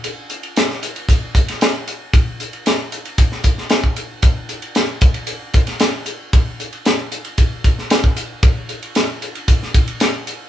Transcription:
\new DrumStaff \with { instrumentName = "Drums" } \drummode { \time 4/4 \tempo 4 = 114 <hhp cymr>8 <hhp cymr>16 cymr16 <hhp cymr sn>16 sn16 <hhp cymr>16 cymr16 <hhp bd cymr>8 <hhp bd cymr>16 <cymr sn>16 <hhp cymr sn>8 <hhp cymr>8 | <hhp bd cymr>8 <hhp cymr>16 cymr16 <hhp cymr sn>8 <hhp cymr>16 cymr16 <hhp bd cymr>16 sn16 <hhp bd cymr>16 sn16 <hhp cymr sn>16 bd16 <hhp cymr>8 | <hhp bd cymr>8 <hhp cymr>16 cymr16 <hhp cymr sn>8 <hhp bd cymr>16 cymr16 <hhp cymr>8 <hhp bd cymr>16 <cymr sn>16 <hhp cymr sn>8 <hhp cymr>8 | <hhp bd cymr>8 <hhp cymr>16 cymr16 <hhp cymr sn>8 <hhp cymr>16 cymr16 <hhp bd cymr>8 <hhp bd cymr>16 sn16 <hhp cymr sn>16 bd16 <hhp cymr>8 |
<hhp bd cymr>8 <hhp cymr>16 cymr16 <hhp cymr sn>8 <hhp cymr>16 cymr16 <hhp bd cymr>16 sn16 <hhp bd cymr>16 cymr16 <hhp cymr sn>8 <hhp cymr>8 | }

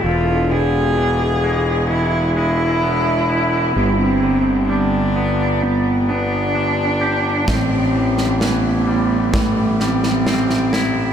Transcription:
<<
  \new Staff \with { instrumentName = "Cello" } { \time 4/4 \key a \minor \tempo 4 = 65 f'8 gis'4. e'8 e'4. | b16 c'8. d'4 b8 d'4. | c'4 b4 a8 c'4. | }
  \new Staff \with { instrumentName = "Clean electric guitar" } { \clef bass \time 4/4 \key a \minor e,8 b,8 e8 gis8 e8 gis8 b8 e'8 | g,8 d8 g8 b8 g8 b8 d'8 g'8 | a,8 e8 e8 g8 e8 g8 c'8 e'8 | }
  \new Staff \with { instrumentName = "Fingered electric bass" } { \clef bass \time 4/4 \key a \minor e,,1 | g,,1 | a,,1 | }
  \new DrumStaff \with { instrumentName = "Drums" } \drummode { \time 4/4 r4 r4 r4 r4 | r4 r4 r4 r4 | <bd sn>8. sn16 sn4 <bd sn>8 sn16 sn16 sn16 sn16 sn8 | }
>>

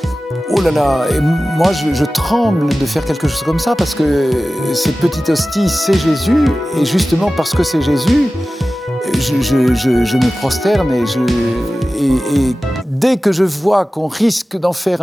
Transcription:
<<
  \new Staff \with { instrumentName = "Analog synth lead" } { \time 4/4 \key b \mixolydian \tempo 4 = 112 b'4. dis''8 fis''2 | cis''4 r8 b'8 cis''8 b'4 r8 | b'4. dis''8 e''2 | b'4 r8 cis''8 b'8 b'4 r8 |
b'4. dis''8 fis''2 | b'8 cis''2 r4 e''8 | }
  \new Staff \with { instrumentName = "Analog polysynth" } { \time 4/4 \key b \mixolydian r8 <dis' fis' b'>8 r8 <dis' fis' b'>8 r8 <dis' fis' b'>8 r8 <dis' fis' b'>8 | r8 <cis' a' b'>8 r8 <cis' a' b'>8 r8 <cis' a' cis''>8 r8 <cis' a' b'>8 | r8 <cis' e' b'>8 r8 <cis' e' b'>8 r8 <cis' e' b'>8 r8 <e' fis' gis'>8~ | <e' fis' gis'>8 <e' fis' gis'>8 r8 <e' fis' gis'>8 r8 <e' fis' gis'>8 r8 <e' fis' b'>8 |
r8 <dis' fis' b'>8 r8 <dis' fis' b'>8 r8 <dis' fis' a'>8 r8 <dis' fis' gis'>8 | r8 <cis' a' b'>8 r8 <cis' a' b'>8 r8 <dis' gis' bis'>8 r8 <dis' gis' bis'>8 | }
  \new Staff \with { instrumentName = "Analog synth bass" } { \clef bass \time 4/4 \key b \mixolydian b,,16 r16 b,16 r16 b,,16 b,16 b,,16 r16 b,,16 r16 b,,16 r16 cis,16 r16 dis,16 r16 | a,,16 r16 a,16 r16 a,,16 a,16 a,,16 r16 a,,16 r16 a,,16 r16 b,,16 r16 cis,16 r16 | cis,16 r16 cis16 r16 cis,16 cis16 cis,16 r16 cis,16 r16 cis,16 r16 dis,16 r16 e,8~ | e,16 r16 e16 r16 e,16 e16 e,16 r16 e,16 r16 e,16 r16 e,16 r16 fis,16 r16 |
b,,16 r16 b,16 r16 b,,16 b,16 b,,16 r16 b,,16 r16 b,,16 r16 cis,16 r16 dis,16 r16 | a,,16 r16 a,16 r16 a,,16 a,16 a,,16 r16 gis,,16 r16 gis,,16 r16 bis,,16 r16 cis,16 r16 | }
  \new DrumStaff \with { instrumentName = "Drums" } \drummode { \time 4/4 bd4 <bd sn>4 bd4 <bd sn>4 | bd4 <bd sn>4 bd4 <bd sn>4 | bd4 <bd sn>4 bd4 <bd sn>4 | bd4 <bd sn>4 bd4 <bd sn>4 |
bd4 <bd sn>4 bd4 <bd sn>4 | bd4 <bd sn>4 bd4 <bd tommh>8 toml16 tomfh16 | }
>>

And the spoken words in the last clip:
oh là là, et moi je, tremble de faire quelque chose comme ça parce que cette petite hostie, c'est Jésus, et justement parce que c'est Jésus. Je, je, me prosterne et, et, et, dès que je vois qu'on risque d'en faire